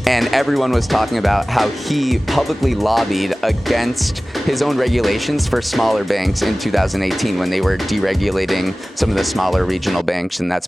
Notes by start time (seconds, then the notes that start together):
0.04 cross-stick, closed hi-hat, ride
0.21 snare, closed hi-hat, ride
0.39 cross-stick, snare, closed hi-hat, ride
0.56 closed hi-hat, ride
0.73 kick, closed hi-hat, open hi-hat
0.82 cross-stick
0.90 snare, closed hi-hat, ride
1.08 closed hi-hat, ride
1.25 kick, closed hi-hat, ride
1.34 cross-stick
1.42 cross-stick, closed hi-hat, ride
1.59 snare, closed hi-hat, ride
1.68 ride
1.76 open hi-hat, ride
1.85 snare
1.93 closed hi-hat, ride
2.03 cross-stick, snare
2.11 kick, closed hi-hat, ride
2.28 snare, closed hi-hat, ride
2.46 snare, closed hi-hat, ride
2.63 kick, closed hi-hat, ride
2.72 cross-stick
2.80 cross-stick, closed hi-hat, ride
2.97 snare, closed hi-hat, ride
3.15 snare, closed hi-hat, ride
3.18 ride
3.24 snare, ride
3.32 closed hi-hat, ride
3.49 kick, closed hi-hat, open hi-hat
3.58 cross-stick
3.66 snare, closed hi-hat, ride
3.84 closed hi-hat, ride
4.01 kick, closed hi-hat, ride
4.09 cross-stick
4.18 cross-stick, closed hi-hat, ride
4.35 snare, closed hi-hat, ride
4.44 ride
4.52 cross-stick, snare, open hi-hat, ride
4.61 snare, ride
4.70 snare, closed hi-hat, ride
4.78 cross-stick, snare, ride
4.86 kick, closed hi-hat, ride
5.04 snare, closed hi-hat, ride
5.08 snare, ride
5.13 snare, ride
5.17 snare, ride
5.21 snare, closed hi-hat, ride
5.39 kick, closed hi-hat, ride
5.47 cross-stick
5.56 cross-stick, closed hi-hat, ride
5.73 snare, closed hi-hat, ride
5.91 cross-stick, snare, closed hi-hat, ride
6.08 closed hi-hat, ride
6.25 kick, closed hi-hat, open hi-hat
6.34 cross-stick
6.42 snare, closed hi-hat, ride
6.59 closed hi-hat, ride
6.77 kick, closed hi-hat, ride
6.85 cross-stick
6.94 cross-stick, closed hi-hat, ride
7.11 snare, closed hi-hat, ride
7.19 ride
7.28 open hi-hat, ride
7.37 snare
7.46 closed hi-hat, ride
7.54 cross-stick, snare
7.63 kick, closed hi-hat, ride
7.80 snare, closed hi-hat, ride
7.97 snare, closed hi-hat, ride
8.14 kick, closed hi-hat, ride
8.23 cross-stick
8.31 cross-stick, closed hi-hat, ride
8.49 snare, closed hi-hat, ride
8.66 cross-stick, snare, closed hi-hat, ride
8.83 closed hi-hat, ride
9.01 kick, snare, closed hi-hat, ride
9.09 cross-stick, snare, ride
9.18 snare, closed hi-hat, ride
9.35 closed hi-hat, ride
9.52 kick, closed hi-hat, ride
9.61 cross-stick
9.70 cross-stick, closed hi-hat, ride
9.87 snare, closed hi-hat, ride
9.96 ride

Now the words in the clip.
and everyone was talking about how he publicly lobbied against his own regulations for smaller banks in 2018 when they were deregulating some of the smaller regional banks, and that's